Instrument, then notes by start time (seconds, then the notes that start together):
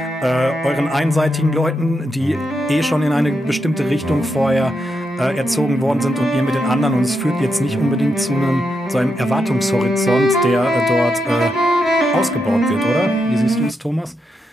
cello
Already playing: E3
0.30 E3
0.93 D3
2.19 G2
2.34 C4
2.51 D4
2.82 C4
3.13 A#3
3.28 G3
3.43 A3
3.73 G3
4.02 F2
4.18 A#3
4.32 A3
4.62 F3
5.23 G3
5.39 A#3
5.53 A3
5.84 A#2
5.99 C4
6.14 D4
6.45 C4
6.61 A3
6.78 A#3
6.93 G3
7.08 A3
7.23 F3
7.40 G3
7.68 A2
7.81 A#3
7.98 A3
8.13 G3
8.28 F3
8.86 G3
9.18 A3
9.45 G3
10.07 G4
10.34 F4
10.64 E4
11.27 D4
11.40 E4
11.54 F4
11.84 E4
12.01 D4
12.16 C4
12.45 A#3
12.62 C4
12.76 D4
13.05 A3
13.50 A#3
13.63 A3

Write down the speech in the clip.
äh, euren einseitigen Leuten, die eh schon in eine bestimmte Richtung vorher äh, erzogen worden sind und ihr mit den anderen. Und es führt jetzt nicht unbedingt zu einem, zu einem Erwartungshorizont, der äh, dort äh, ausgebaut wird, oder? Wie siehst du es, Thomas?